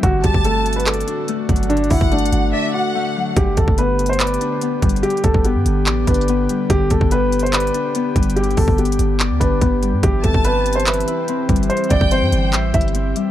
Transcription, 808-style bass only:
\new Staff \with { instrumentName = "808-style bass" } { \clef bass \time 4/4 \key g \major \tempo 4 = 144 g,,8 g,,16 g,,4.~ g,,16 r4 g,,8~ | g,,8 g,,16 g,,8. g,,8 r2 | g,,8 g,,16 g,,4.~ g,,16 r4 g,,8 | r8 g,,16 g,,8 g,16 g,,8 a,,8 g,,4 r8 |
g,,8 g,,16 g,,4.~ g,,16 r4 g,,8~ | g,,8 g,,16 g,,8. g,,8. d,16 g,,8 g,,8. g,16 | g,,8 g,,16 g,,4.~ g,,16 r4 g,,8 | r8 g,,16 g,,8 g,16 g,,8 a,,8 g,,4 r8 | }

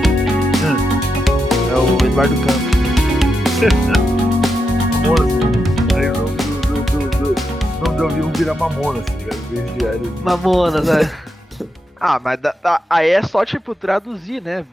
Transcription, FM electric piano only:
\new Staff \with { instrumentName = "FM electric piano" } { \time 4/4 \key fis \major \tempo 4 = 123 << { r2 r8 <gis' cis''>8 <eis' ais'>8 <cis' fis'>8~ | <cis' fis'>8 r2. r8 | r1 | r1 |
r1 | r1 | r2. <dis'' gis''>8 <gis' cis''>8 | } \\ { <ais cis' fis'>1 | <eis gis b cis' gis'>2.~ <eis gis b cis' gis'>8 <eis gis b cis' gis'>8 | <ais cis' fis'>2~ <ais cis' fis'>8 <ais cis' fis'>4. | <ais cis' fis' cis''>1 |
<ais cis' fis' dis''>2.~ <ais cis' fis' dis''>8 <ais cis' fis' cis''>8 | <gis cis' eis' b'>1 | <gis cis' eis' b'>1 | } >> }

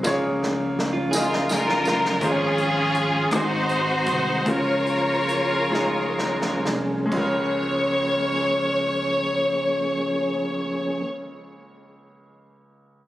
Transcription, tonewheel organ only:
<<
  \new Staff \with { instrumentName = "Tonewheel organ" } { \time 6/8 \key des \major \tempo 4. = 46 <f des'>2. | <f des' aes'>4. <ees c' ges'>4. | <f des' aes'>2. | <f bes des' aes'>2.~ |
<f bes des' aes'>2. | }
  \new Staff \with { instrumentName = "Tonewheel organ" } { \time 6/8 \key des \major bes2. | aes2. | bes2. | r2. |
r2. | }
>>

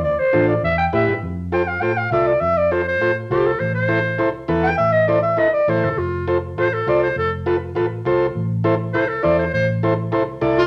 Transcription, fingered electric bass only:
\new Staff \with { instrumentName = "Fingered electric bass" } { \clef bass \time 4/4 \key f \lydian \tempo 4 = 202 d,8 r8 a,,4 e,4 a,8 g,8 | f,2 a,4 c,4 | f,2 a,4 c,4 | a,,2 c,4 e,4 |
a,,2 c,4 a,,8 g,,8 | f,,2 a,,4 c,4 | f,,2 a,,4 c,4 | a,,2 c,4 e,4 |
a,,2 c,4 c,4 | }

